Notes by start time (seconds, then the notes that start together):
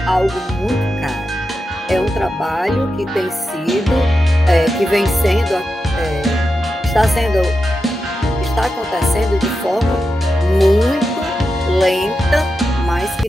Already playing: A#1 C4 D#4 G4 A#4 C5 F5
0.08 muted clean electric guitar stroke
0.28 A#3 D#4 G4 D#5, open hi-hat
0.32 G5
0.48 G1 G#5, muted clean electric guitar stroke, kick, closed hi-hat
0.68 G#1 G3 A#3 C4 D#4 G4 A#4 C5, closed hi-hat
1.08 muted clean electric guitar stroke, closed hi-hat
1.28 A#3 D#4 G4 C5, closed hi-hat
1.49 muted clean electric guitar stroke, cross-stick, closed hi-hat
1.68 A#3 D#4 G4 C5, muted upright bass stroke, cross-stick
1.88 F1 G3 C4 D#4 G#4 G#5, muted clean electric guitar stroke, closed hi-hat
1.97 A#4
2.07 A#5, muted clean electric guitar stroke, kick, closed hi-hat
2.27 A#5, muted clean electric guitar stroke
2.48 muted upright bass stroke
2.67 G1 G3 A#3 C4 D#4 G4 A#4 D#5 G#5
2.88 muted clean electric guitar stroke
3.07 A#3 D#4 G4 C5 G5
3.27 F5, muted clean electric guitar stroke
3.47 A#3 D#4 G4 D#5
3.67 muted clean electric guitar stroke, snare
3.86 D#2 G#3 C#4 F4 G#4 A#4 C#5 D#5 G#5, kick, crash
4.26 muted clean electric guitar stroke, closed hi-hat
4.46 G#3 C#4 F4 A#4, closed hi-hat
4.66 F5, muted clean electric guitar stroke, snare, closed hi-hat
4.87 G#3 C#4 F4 A#4, muted upright bass stroke
5.05 D#2 C#4 F4 G#4 A#4, kick, closed hi-hat
5.25 muted clean electric guitar stroke, closed hi-hat
5.46 G#5, muted clean electric guitar stroke, closed hi-hat
5.65 muted upright bass stroke
5.85 C#2 G#3 C#4 F4 C5 G5, kick, closed hi-hat
6.04 muted clean electric guitar stroke, closed hi-hat
6.23 D#2 G#3 C#4 F4 A#4 F5, snare, closed hi-hat
6.44 muted clean electric guitar stroke
6.62 G#3 C#4 F4 C5, closed hi-hat
6.83 C2, muted clean electric guitar stroke, kick, closed hi-hat
7.02 C#2 G#3 D#4 F4 G#4 A#4 C5 D#5 F5 C6, kick, closed hi-hat
7.43 muted clean electric guitar stroke, closed hi-hat
7.63 G#3 D#4 F4 A#4, closed hi-hat
7.84 muted clean electric guitar stroke, snare, closed hi-hat
8.03 G#3 D#4 F4 A#4, muted upright bass stroke, snare
8.22 C2 D#4 F4 G#4 A#4, kick, closed hi-hat
8.43 muted clean electric guitar stroke, closed hi-hat
8.62 muted clean electric guitar stroke, closed hi-hat
8.82 G#3 D#4 F4 A#4, muted upright bass stroke, closed hi-hat
9.01 C#2 D#4 F4 G#4 A#4, kick, closed hi-hat
9.22 muted clean electric guitar stroke, closed hi-hat
9.41 G#3 D#4 F4 A#4, snare, closed hi-hat
9.62 muted clean electric guitar stroke
9.81 D#2 G#3 C#4 F4 G#4 A4 C5 C#5 A#5, kick, open hi-hat
9.89 A#4
10.01 muted clean electric guitar stroke, closed hi-hat
10.21 G#3 C#4 F4 A#4 D#5, closed hi-hat
10.40 closed hi-hat
10.60 muted clean electric guitar stroke, closed hi-hat
10.81 G#3 C#4 F4 A#4, closed hi-hat
11.01 F5, muted clean electric guitar stroke, snare, closed hi-hat
11.21 G#3 C#4 F4 A#4, muted upright bass stroke, snare
11.39 D#2 C#4 F4 G#4 A#4, muted clean electric guitar stroke, kick, open hi-hat
11.61 muted clean electric guitar stroke, closed hi-hat
11.80 G#5, muted clean electric guitar stroke, closed hi-hat
12.01 muted upright bass stroke
12.19 D#2 G#3 C#4 F4 C5 G5, kick, closed hi-hat
12.39 muted clean electric guitar stroke, closed hi-hat
12.59 C2 G#3 C#4 F4 A#4 G#5, snare, closed hi-hat
12.79 muted clean electric guitar stroke
12.99 G#3 C#4 F4 C5, open hi-hat
13.19 A1, muted clean electric guitar stroke, kick, closed hi-hat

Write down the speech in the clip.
algo muito caro. É um trabalho que tem sido, é, que vem sendo, é, está sendo, está acontecendo de forma muito lenta, mas que